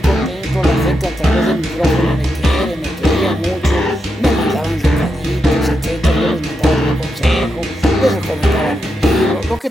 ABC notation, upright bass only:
X:1
M:4/4
L:1/8
Q:"Swing" 1/4=100
K:Fmix
V:1 name="Upright bass" clef=bass
A,,, C,, C,, A,,, E,, A,,, C,, D,, | B,,, F,, G,, F,, G,, _A,, G,, G,,, | F,,, C,, C,, A,,, E,, A,,, C,, A,,, | B,,, F,, G,, F,, G,, _A,, G,, E,, |]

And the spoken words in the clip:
contento, la gente a través del micrófono me quiere, me quería mucho, me mandaban recaditos, etcétera, yo les mandaba algún consejo, les recomendaba algún libro, lo que